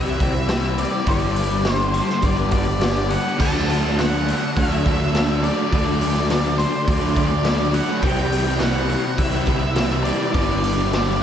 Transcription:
Already playing: fingered electric bass C2, overdriven electric guitar C3 E3 G3 C4 G4, ambient pad E4 C5 B5, lead electric guitar E5
0.19 overdriven electric guitar E3 G3 C4 G4, kick, open hi-hat
0.34 muted overdriven electric guitar stroke
0.47 overdriven electric guitar C3 E3 G3 C4 G4, snare, open hi-hat
0.77 overdriven electric guitar E3 G3 C4 G4, lead electric guitar D5, open hi-hat
0.92 overdriven electric guitar G3 C4 G4
1.06 fingered electric bass G1, overdriven electric guitar G2 D3 G3 B3 D4 G4, ambient pad G4 F#5, lead electric guitar D5, kick, open hi-hat
1.36 open hi-hat
1.49 overdriven electric guitar B3 D4 G4
1.53 overdriven electric guitar G3
1.63 overdriven electric guitar G2 D3 G3 B3 D4, snare, open hi-hat
1.67 overdriven electric guitar G4
1.73 lead electric guitar C5
1.94 overdriven electric guitar G2 D3 G3 B3 D4, lead electric guitar C5, open hi-hat
1.98 overdriven electric guitar G4
2.08 muted overdriven electric guitar stroke, snare
2.22 fingered electric bass G1, overdriven electric guitar G3 B3 D4 G4, lead electric guitar D5, kick, open hi-hat
2.51 overdriven electric guitar G3 B3 D4 G4, lead electric guitar D5, kick, open hi-hat
2.67 muted overdriven electric guitar stroke
2.79 overdriven electric guitar G2 D3 G3 B3 D4, snare, open hi-hat
2.83 overdriven electric guitar G4
3.10 overdriven electric guitar G3 B3 D4 G4, lead electric guitar F#5, open hi-hat
3.24 overdriven electric guitar G3 B3 D4 G4
3.38 fingered electric bass D2, overdriven electric guitar D3 F#3 A3 D4, ambient pad F#4 D5 A5, lead electric guitar A5, kick, crash
3.43 overdriven electric guitar F#4
3.68 overdriven electric guitar D3 F#3 A3 D4, open hi-hat
3.83 overdriven electric guitar A3 D4 F#4
3.97 overdriven electric guitar D3 F#3 A3 D4 F#4, lead electric guitar F#5, snare, open hi-hat
4.12 overdriven electric guitar F#3 A3 D4
4.26 overdriven electric guitar D3 F#3 A3 D4, muted overdriven electric guitar stroke, open hi-hat
4.30 overdriven electric guitar F#4
4.42 muted overdriven electric guitar stroke
4.56 fingered electric bass D2, overdriven electric guitar F#3 A3 D4, lead electric guitar E5, kick, open hi-hat
4.60 overdriven electric guitar F#4
4.70 overdriven electric guitar F#3 A3 D4
4.84 overdriven electric guitar D3 F#3 A3 D4, kick, open hi-hat
4.89 overdriven electric guitar F#4
5.00 muted overdriven electric guitar stroke
5.13 overdriven electric guitar D3 F#3 A3 D4, snare, open hi-hat
5.18 overdriven electric guitar F#4
5.29 overdriven electric guitar F#3 A3 D4
5.42 overdriven electric guitar D3 F#3 A3 D4 F#4, lead electric guitar D5, open hi-hat
5.57 overdriven electric guitar F#3 D4 F#4
5.62 overdriven electric guitar A3
5.71 fingered electric bass D2, overdriven electric guitar D3 F#3 A3 D4 F#4, lead electric guitar D5, ambient pad B5, kick, open hi-hat
6.01 overdriven electric guitar D3 F#3 A3 D4, open hi-hat
6.15 overdriven electric guitar A3 D4 F#4
6.29 overdriven electric guitar D3 F#3 A3 D4 F#4, snare, open hi-hat
6.44 overdriven electric guitar F#3 A3 D4
6.58 overdriven electric guitar D3 F#3 A3 D4 F#4, lead electric guitar C5, muted overdriven electric guitar stroke, open hi-hat
6.74 muted overdriven electric guitar stroke
6.87 fingered electric bass D2, overdriven electric guitar F#3 A3 D4 F#4, lead electric guitar D5, kick, open hi-hat
7.01 overdriven electric guitar F#3 A3 D4
7.15 overdriven electric guitar D3 F#3 A3 D4, lead electric guitar D5, kick, open hi-hat
7.19 overdriven electric guitar F#4
7.32 muted overdriven electric guitar stroke
7.43 overdriven electric guitar D3 F#3 A3 D4 F#4, snare, open hi-hat
7.59 overdriven electric guitar F#3 A3 D4
7.73 overdriven electric guitar D3 F#3 A3 D4, lead electric guitar F#5, open hi-hat
7.77 overdriven electric guitar F#4
7.88 overdriven electric guitar F#3 A3 D4 F#4
8.01 fingered electric bass C2, overdriven electric guitar C3 E3 G3 C4 E4, ambient pad C5, lead electric guitar G5, kick, open hi-hat
8.06 ambient pad E4, overdriven electric guitar G4
8.31 overdriven electric guitar C3 G3 C4 E4, open hi-hat
8.45 overdriven electric guitar G3 E4 G4
8.60 overdriven electric guitar C3 E3 G3 C4 E4 G4, lead electric guitar F#5, snare, open hi-hat
8.73 overdriven electric guitar G3 C4 E4
8.88 overdriven electric guitar C3 E3 G3 C4 E4, muted overdriven electric guitar stroke, open hi-hat
8.93 overdriven electric guitar G4
9.05 muted overdriven electric guitar stroke
9.17 fingered electric bass C2, overdriven electric guitar E3 G3 E4 G4, lead electric guitar E5, kick, open hi-hat
9.31 overdriven electric guitar G3 C4 E4
9.46 overdriven electric guitar C3 E3 G3 C4 E4 G4, kick, open hi-hat
9.63 muted overdriven electric guitar stroke
9.74 overdriven electric guitar C3 E3 G3 C4 E4 G4, snare, open hi-hat
9.89 overdriven electric guitar G3 C4 E4
10.04 overdriven electric guitar C3 E3 G3 C4 E4, lead electric guitar D5, open hi-hat
10.09 overdriven electric guitar G4
10.19 overdriven electric guitar G3 C4 E4 G4
10.33 fingered electric bass G1, overdriven electric guitar G2 D3 G3 B3 D4 G4, ambient pad G4 G5, lead electric guitar D5, kick, open hi-hat
10.62 overdriven electric guitar D3 G3 B3 D4, open hi-hat
10.77 overdriven electric guitar G3 B3 D4 G4
10.91 overdriven electric guitar G2 D3 G3 B3 D4 G4, snare, open hi-hat
11.05 overdriven electric guitar G3 B3 D4

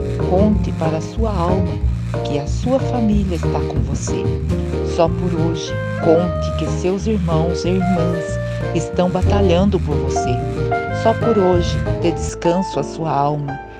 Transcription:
0.04 fretless electric bass A#1
0.19 fretless electric bass D#2, upright piano D#4 G4 A#4, bombo rim, high conga, short guiro
0.36 short guiro
0.52 fretless electric bass G#1, bombo low, high conga, long guiro
0.84 upright piano D#4 G#4 C5, bombo rim, high conga, short guiro
1.01 short guiro
1.17 fretless electric bass G#1, bombo low, high conga, long guiro
1.33 fretless electric bass D#2
1.48 fretless electric bass G#1, upright piano D#4 G#4 D#5, bombo rim, high conga, low conga, short guiro
1.66 short guiro
1.81 fretless electric bass A#1, bombo low, high conga, long guiro
2.14 upright piano D4 F4 A#4, bombo rim, high conga, short guiro
2.30 short guiro
2.46 fretless electric bass A#1, bombo low, high conga, long guiro
2.63 fretless electric bass F2, high conga
2.79 fretless electric bass A#1, upright piano D4 F4 A#4, bombo rim, high conga, short guiro
2.94 short guiro
3.11 fretless electric bass D#2, bombo low, high conga, long guiro
3.28 high conga
3.43 upright piano D#4 G4 A#4, bombo rim, high conga, short guiro
3.60 high conga, short guiro
3.76 fretless electric bass D#2, bombo low, low conga, long guiro
3.92 fretless electric bass A#1, low conga
4.07 fretless electric bass F2, upright piano D#4 G4 A#4, bombo rim, low conga, short guiro
4.24 fretless electric bass D#2, low conga, short guiro
4.40 fretless electric bass D#2, high conga, long guiro
4.72 upright piano D#4 G4 A#4, high conga, short guiro
4.88 clarinet G4, high conga, short guiro
5.04 fretless electric bass A#1, high conga, long guiro
5.22 high conga
5.35 fretless electric bass A#1, upright piano D#4 G4 A#4, clarinet A#4, high conga, short guiro
5.54 short guiro
5.67 fretless electric bass G#1, clarinet C5, long guiro
5.99 upright piano D#4 G#4 C5, clarinet F5
6.03 high conga, short guiro
6.16 clarinet D#5, short guiro
6.35 fretless electric bass D#2, high conga, long guiro
6.51 high conga
6.66 fretless electric bass D#2, upright piano D#4 G#4 C5, high conga, short guiro
6.84 short guiro
7.00 fretless electric bass D#2, high conga, long guiro
7.31 upright piano D#4 G4 A#4, high conga, short guiro
7.49 clarinet A#4, short guiro
7.64 fretless electric bass A#1, high conga, long guiro
7.80 clarinet F5, high conga
7.96 fretless electric bass A#1, upright piano D#4 G4 A#4, clarinet D#5, high conga, short guiro
8.13 clarinet D5, short guiro
8.28 fretless electric bass A#1, high conga, long guiro
8.61 upright piano D4 F4 A#4, clarinet C5, high conga, short guiro
8.77 clarinet A#4, short guiro
8.93 fretless electric bass F2, high conga, long guiro
9.09 high conga
9.25 fretless electric bass F2, upright piano D4 F4 G4, high conga, short guiro
9.42 short guiro
9.58 fretless electric bass D#2, high conga, long guiro
9.91 upright piano D#4 G4 A#4, high conga, short guiro
10.07 clarinet G4, short guiro
10.24 fretless electric bass A#1, high conga, long guiro
10.39 high conga
10.56 fretless electric bass A#1, upright piano D#4 G4 A#4, clarinet A#4, high conga, short guiro
10.73 short guiro
10.88 fretless electric bass G#1, clarinet C5, high conga, long guiro
11.21 upright piano D#4 G#4 C5, clarinet D#5, high conga, short guiro
11.37 clarinet C5, short guiro
11.53 fretless electric bass D#2, high conga, long guiro
11.70 high conga
11.86 fretless electric bass A#1, upright piano D#4 G#4 D#5, high conga, short guiro
12.02 upright piano G5, short guiro
12.18 fretless electric bass D#2, high conga, long guiro

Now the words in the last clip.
conte para a sua alma que a sua família está com você. Só por hoje, conte que seus irmãos e irmãs estão batalhando por você. Só por hoje, dê descanso à sua alma,